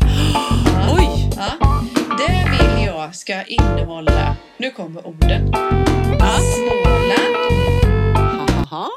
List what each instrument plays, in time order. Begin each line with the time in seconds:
0.01 fingered electric bass G1, kick, closed hi-hat, muted conga
0.34 clean electric guitar B3 F4 A4 D5, open hi-hat, muted conga
0.51 fingered electric bass F1, high conga
0.65 fingered electric bass F1, muted clean electric guitar stroke, snare, clap, closed hi-hat
0.84 high conga
0.98 clean electric guitar B3 F4 A4 D5, kick, closed hi-hat, low conga
1.16 fingered electric bass G1, muted clean electric guitar stroke
1.31 muted clean electric guitar stroke, closed hi-hat, muted conga
1.47 muted clean electric guitar stroke, muted fingered electric bass stroke
1.61 fingered electric bass G1, clean electric guitar B3 F4 A4 D5, kick, open hi-hat
1.65 muted conga
1.79 muted clean electric guitar stroke, high conga
1.95 muted clean electric guitar stroke, snare, clap, closed hi-hat, muted conga
2.11 clean electric guitar B3 F4 A4 D5
2.28 fingered electric bass F1, open hi-hat, low conga
2.44 fingered electric bass F#1, muted clean electric guitar stroke
2.59 fingered electric bass G1, clean electric guitar B3 F4 A4 D5, tenor saxophone F4, kick, snare, crash
3.58 fingered electric bass G1, clean electric guitar B3 F4 A4 D5, tenor saxophone F4, kick, snare
4.07 fingered electric bass G1, clean electric guitar B3 F4 A4 D5, tenor saxophone F4, kick, snare, crash
5.22 fingered electric bass G1, alto saxophone F4, kick, closed hi-hat, low conga
5.53 clean electric guitar B3 F4 A4 E5, alto saxophone G4, closed hi-hat
5.71 fingered electric bass F1, high conga
5.86 fingered electric bass F1, muted clean electric guitar stroke, snare, clap, closed hi-hat
6.04 closed hi-hat, high conga
6.14 alto saxophone D5
6.20 clean electric guitar B3 F4 A4 E5, alto saxophone B4, kick, closed hi-hat, low conga
6.37 fingered electric bass G1
6.51 muted clean electric guitar stroke, closed hi-hat, muted conga
6.69 muted fingered electric bass stroke, muted clean electric guitar stroke
6.84 fingered electric bass G1, clean electric guitar B3 F4 A4 E5, kick, open hi-hat, muted conga, high conga
7.02 muted clean electric guitar stroke, high conga
7.16 muted clean electric guitar stroke, snare, clap, closed hi-hat, muted conga
7.34 clean electric guitar B3 F4 A4 E5
7.49 fingered electric bass F1, muted clean electric guitar stroke, open hi-hat, low conga
7.67 fingered electric bass F#1, muted clean electric guitar stroke
7.82 fingered electric bass G1, alto saxophone A4, kick, closed hi-hat, muted conga, low conga
8.15 clean electric guitar B3 F4 A4 E5, alto saxophone G4, closed hi-hat
8.33 high conga
8.47 fingered electric bass B1, alto saxophone F4, muted clean electric guitar stroke, snare, clap, closed hi-hat